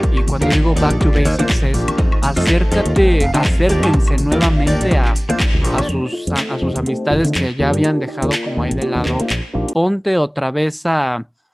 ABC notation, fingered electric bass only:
X:1
M:4/4
L:1/16
Q:"Swing 16ths" 1/4=123
K:Eblyd
V:1 name="Fingered electric bass" clef=bass
z3 E,, z2 E,, B,,, z E,, E,, z B,,, z B,,, z | F,, z2 F,, z2 F,, E,, z2 F,,, D, F,, z E,, G,, | z3 E,, z2 E,, B,,, z4 z E,, B,,, z | F,, z2 F,, z2 F,, E,, z2 F,,, D, F,, z E,, G,, |
z3 E,, z2 E,, B,,, z E,, E,, z B,,, z B,,, z |]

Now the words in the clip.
Y cuando digo back to basics es acércate, acérquense nuevamente a, a sus, a, sus amistades que ya habían dejado como ahí de lado, ponte otra vez a,